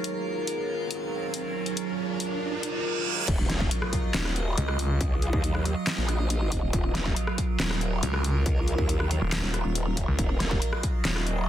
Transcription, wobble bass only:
3.28 3.69 D#1 loud
4.14 4.56 D#1 loud
5.01 5.31 C#2 loud
5.33 5.75 D#2 loud
5.98 6.61 A#1 loud
6.63 6.72 D#1 loud
6.73 7.15 D#1 loud
7.60 8.01 D#1 medium
8.46 8.77 C#2 loud
8.78 9.20 D#2 loud
9.43 9.63 D#1 loud
9.65 10.06 D#1 medium
10.19 10.60 D#1 loud
11.05 11.46 D#1 loud

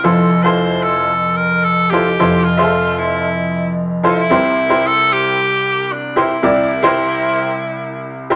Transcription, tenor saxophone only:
0.04 0.44 A4 medium
0.43 0.84 C5 loud
0.83 1.37 A4 medium
1.36 1.65 A#4 medium
1.63 1.91 A4 loud
1.90 2.46 G4 medium
2.44 3.00 F4 medium
2.98 3.78 E4 medium
4.08 4.88 E4 loud
4.86 5.14 A4 loud
5.12 5.94 G4 loud
5.92 6.20 D4 medium
6.19 8.32 E4 medium

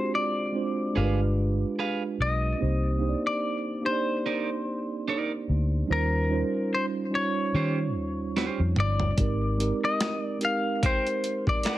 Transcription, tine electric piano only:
0.00 0.52 G#3 medium
0.00 0.54 C4 medium
0.00 0.55 D4 medium
0.00 0.55 F4 medium
0.00 0.98 F#4 medium
0.00 0.43 G4 medium
0.00 0.56 C5 medium
0.52 0.92 G#3 medium
0.52 0.95 C4 medium
0.52 0.94 D4 medium
0.52 0.95 F4 medium
0.52 0.96 C5 medium
0.94 2.27 G#3 medium
0.94 2.28 D4 medium
0.94 2.28 F4 medium
0.94 2.29 G4 medium
0.98 1.04 A#4 medium
1.04 2.32 B4 medium
2.58 2.92 A#3 medium
2.58 2.92 C4 medium
2.58 2.93 D#4 medium
2.58 2.93 G4 medium
2.58 2.94 C5 medium
2.99 3.66 A#3 medium
2.99 3.66 D4 medium
2.99 3.67 D#4 medium
2.99 3.67 G4 medium
2.99 3.09 C5 medium
3.09 3.71 D5 medium
3.82 5.11 A#3 medium
3.82 5.11 D4 medium
3.82 5.12 D#4 medium
3.82 5.12 G4 medium
3.82 3.92 C5 medium
3.92 5.16 D5 medium
5.86 6.21 G3 medium
5.86 6.21 C#4 medium
5.86 6.22 D#4 medium
5.86 6.22 F4 medium
5.86 6.23 C5 medium
6.29 6.96 G3 medium
6.29 6.96 C#4 medium
6.29 6.96 D#4 medium
6.29 6.97 F4 medium
6.29 6.97 C5 medium
7.10 8.39 G3 medium
7.10 8.40 C#4 medium
7.10 8.40 D#4 medium
7.10 8.41 F4 medium
7.10 8.41 C#5 medium
9.17 9.50 G#3 medium
9.17 9.50 C4 medium
9.17 9.51 D#4 medium
9.17 9.51 G4 medium
9.17 9.52 A#4 medium
9.57 10.24 G#3 medium
9.57 10.25 C4 medium
9.57 10.25 D#4 medium
9.57 10.26 G4 medium
9.57 10.26 A#4 medium
10.39 11.68 G#3 medium
10.39 11.68 C4 medium
10.39 11.69 D#4 medium
10.39 11.69 G4 medium
10.39 11.70 A#4 medium

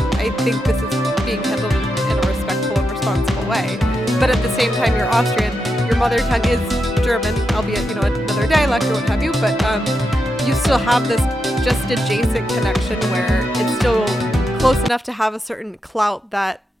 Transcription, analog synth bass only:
0.12 0.31 C2 medium
0.39 0.58 C3 medium
0.65 0.84 C2 loud
0.91 1.10 C3 medium
1.18 1.27 C2 loud
1.44 1.63 C3 loud
1.70 1.80 C2 loud
1.97 2.16 C3 medium
2.23 2.42 C2 medium
2.49 2.68 C3 loud
2.76 2.85 C2 medium
3.02 3.21 C3 medium
3.28 3.38 C2 medium
3.55 3.74 C3 loud
3.81 3.90 B1 loud
4.07 4.26 B2 medium
4.34 4.53 B1 medium
4.60 4.79 B2 loud
4.86 5.05 B1 loud
5.13 5.31 B2 medium
5.39 5.48 B1 loud
5.65 5.84 B2 loud
5.92 6.01 E2 medium
6.18 6.37 E1 medium
6.44 6.63 E2 medium
6.70 6.89 E1 loud
6.97 7.06 E2 medium
7.23 7.33 E1 medium
7.49 7.59 E2 medium
7.76 7.85 E1 medium
8.02 8.12 C2 loud
8.28 8.47 C3 medium
8.55 8.74 C2 medium
8.81 9.00 C3 loud
9.07 9.26 C2 loud
9.34 9.53 C3 medium
9.60 9.69 C2 loud
9.86 10.05 C3 loud
10.13 10.22 C2 loud
10.39 10.58 C3 medium
10.65 10.84 C2 medium
10.92 11.10 C3 loud
11.18 11.27 C2 medium
11.44 11.63 C3 medium
11.70 11.80 C2 medium
11.97 12.16 C3 loud
12.23 12.33 B1 loud
12.49 12.68 B2 medium
12.76 12.95 B1 medium
13.02 13.21 B2 loud
13.28 13.47 B1 loud
13.55 13.74 B2 medium
13.81 13.90 B1 medium
14.07 14.26 B2 loud
14.34 14.43 E2 loud
14.60 14.79 E1 medium

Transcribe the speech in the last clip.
I think this is being handled in, in a respectful and responsible way. But at the same time, you're Austrian, your mother tongue is German, albeit, you know, another dialect or what have you, but um, you still have this just adjacent connection where it's still close enough to have a certain clout that